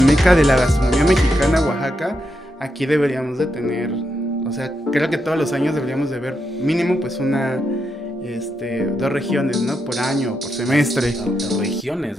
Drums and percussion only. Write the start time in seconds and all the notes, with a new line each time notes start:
0.08 cross-stick, tambourine, low bongo, muted conga
0.19 kick, clap
0.33 cross-stick, tambourine
0.44 open hi-hat, muted conga
0.57 tambourine, high bongo
0.68 kick, mid tom, tambourine, high conga
0.82 tambourine, muted conga, high conga
0.92 cross-stick, open hi-hat, mid tom, high bongo, low bongo
1.07 tambourine, high bongo, high conga
1.18 kick, clap, tambourine
1.31 tambourine, high bongo, high conga, low conga
1.42 open hi-hat, high conga
1.56 tambourine, muted conga
1.67 crash
9.53 tambourine
9.67 tambourine
9.92 tambourine
10.03 tambourine
10.17 tambourine
10.41 tambourine
10.52 tambourine
10.65 tambourine
10.90 tambourine
11.00 tambourine
11.14 tambourine
11.39 tambourine
11.50 tambourine
11.64 tambourine